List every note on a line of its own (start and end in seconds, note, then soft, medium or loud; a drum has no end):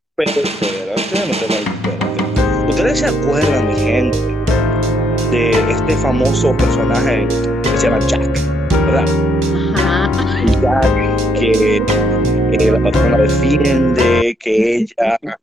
0.26 snare medium
0.44 snare medium
0.61 snare medium
0.96 snare medium
1.14 snare medium
1.32 snare medium
1.49 snare medium
1.66 mid tom medium
1.84 mid tom medium
2.01 3.04 C4 soft
2.01 3.04 D#4 soft
2.01 2.36 G4 medium
2.01 mid tom medium
2.19 mid tom medium
2.36 3.38 G#1 medium
2.36 3.39 G#2 medium
2.36 3.38 C3 soft
2.36 3.09 G#3 medium
2.36 3.39 A#3 soft
2.36 3.10 D#4 medium
2.36 3.39 G4 soft
2.36 3.10 G4 medium
2.36 3.10 C5 medium
2.36 kick medium
2.36 closed hi-hat medium
2.71 closed hi-hat soft
3.06 3.43 A#4 medium
3.06 closed hi-hat medium
3.41 3.75 G1 medium
3.41 4.15 G#3 medium
3.41 4.15 D#4 soft
3.41 4.44 D#4 medium
3.41 4.44 G4 medium
3.41 4.16 G4 soft
3.41 4.14 C5 medium
3.41 3.50 D5 soft
3.41 cross-stick medium
3.41 closed hi-hat medium
3.50 4.19 D#5 medium
3.77 4.10 G1 medium
3.77 closed hi-hat soft
4.12 4.45 G#1 medium
4.12 4.28 A#4 medium
4.12 closed hi-hat medium
4.47 5.50 A1 medium
4.47 5.50 A2 soft
4.47 6.22 D#3 soft
4.47 6.23 A3 soft
4.47 5.21 A3 medium
4.47 5.50 D#4 medium
4.47 5.22 D#4 medium
4.47 5.50 F4 medium
4.47 5.22 F4 medium
4.47 6.55 G4 soft
4.47 5.23 C5 medium
4.47 5.22 C5 medium
4.47 kick medium
4.47 closed hi-hat medium
4.82 closed hi-hat soft
5.18 closed hi-hat medium
5.52 5.86 G1 medium
5.52 6.26 A3 medium
5.52 6.27 D#4 medium
5.52 6.27 F4 medium
5.52 6.27 A4 medium
5.52 cross-stick medium
5.52 closed hi-hat medium
5.89 6.21 G#1 medium
5.89 closed hi-hat soft
6.23 6.56 A1 medium
6.23 6.55 D#3 soft
6.23 6.55 F3 soft
6.23 6.56 A3 soft
6.23 7.26 C#4 soft
6.23 7.26 F4 soft
6.23 7.34 G#4 medium
6.23 closed hi-hat medium
6.58 7.61 A#1 medium
6.58 7.61 A#2 medium
6.58 7.05 C#3 soft
6.58 7.06 G#3 soft
6.58 7.32 G#3 medium
6.58 7.32 C#4 medium
6.58 7.33 F4 medium
6.58 6.67 A4 medium
6.58 7.06 C5 medium
6.58 kick medium
6.58 closed hi-hat medium
6.67 7.36 A#4 medium
6.95 closed hi-hat soft
7.29 8.31 C#4 medium
7.29 8.31 F4 medium
7.29 8.02 A#4 medium
7.29 closed hi-hat medium
7.64 8.01 G#1 medium
7.64 7.96 C#3 soft
7.64 7.96 G#3 soft
7.64 8.38 G#3 medium
7.64 7.97 A#3 soft
7.64 8.39 C#4 medium
7.64 8.39 F4 medium
7.64 7.73 C5 medium
7.64 cross-stick medium
7.64 closed hi-hat medium
7.74 8.43 C#5 medium
8.00 8.32 C#2 medium
8.00 8.37 C5 medium
8.00 closed hi-hat soft
8.34 8.68 D2 medium
8.34 8.68 C#5 medium
8.34 closed hi-hat medium
8.70 9.72 D#2 medium
8.70 9.73 D#3 medium
8.70 9.72 F3 soft
8.70 9.72 G3 soft
8.70 9.44 G3 medium
8.70 9.73 C#4 medium
8.70 9.45 C#4 medium
8.70 9.45 D#4 medium
8.70 9.73 G4 medium
8.70 9.46 A#4 medium
8.70 9.45 A#4 medium
8.70 kick medium
8.70 closed hi-hat medium
9.06 closed hi-hat soft
9.42 closed hi-hat medium
9.76 10.09 C#2 medium
9.76 9.83 F#3 medium
9.76 10.50 C#4 medium
9.76 10.50 D#4 medium
9.76 10.50 F4 medium
9.76 cross-stick medium
9.76 closed hi-hat medium
9.82 10.53 G3 medium
10.12 10.44 F#1 medium
10.12 closed hi-hat soft
10.46 10.80 G1 medium
10.46 10.82 C4 soft
10.46 11.49 D#4 soft
10.46 11.48 G4 medium
10.46 kick medium
10.46 closed hi-hat medium
10.82 11.84 G#1 medium
10.82 11.85 G#2 medium
10.82 11.55 G#3 medium
10.82 11.84 G#3 soft
10.82 11.84 A#3 soft
10.82 11.85 C4 soft
10.82 11.56 D#4 medium
10.82 11.56 G4 medium
10.82 11.57 C5 medium
10.82 kick medium
10.82 closed hi-hat medium
11.18 closed hi-hat soft
11.46 11.53 A4 soft
11.53 11.82 A#4 medium
11.53 closed hi-hat medium
11.80 11.88 B4 medium
11.87 12.20 G#1 medium
11.87 12.90 G#2 medium
11.87 12.89 F#3 soft
11.87 12.61 G#3 medium
11.87 12.89 A#3 soft
11.87 12.90 C4 medium
11.87 12.61 D#4 medium
11.87 12.90 D#4 medium
11.87 12.90 F#4 medium
11.87 12.62 F#4 medium
11.87 12.61 C5 medium
11.87 12.62 C5 medium
11.87 cross-stick medium
11.87 closed hi-hat medium
12.24 12.56 B1 medium
12.24 closed hi-hat soft
12.59 12.91 C2 medium
12.59 12.74 D#5 medium
12.59 closed hi-hat medium
12.92 14.01 C#2 medium
12.92 13.95 C#3 medium
12.92 13.96 D#3 soft
12.92 13.96 F3 soft
12.92 13.66 G#3 medium
12.92 13.67 C#4 medium
12.92 13.00 E4 medium
12.92 13.96 F4 medium
12.92 13.96 G#4 medium
12.92 13.67 C5 medium
12.92 13.96 C5 soft
12.92 13.70 C#5 medium
12.92 kick medium
12.92 closed hi-hat medium
13.01 13.70 F4 medium
13.29 closed hi-hat soft
13.65 closed hi-hat medium
13.98 14.22 F1 medium
13.98 14.22 D#3 soft
13.98 14.22 G3 soft
13.98 14.22 A3 medium
13.98 14.22 A3 soft
13.98 14.22 D#4 medium
13.98 14.22 F4 medium
13.98 14.22 C5 medium
13.98 cross-stick medium
13.98 closed hi-hat medium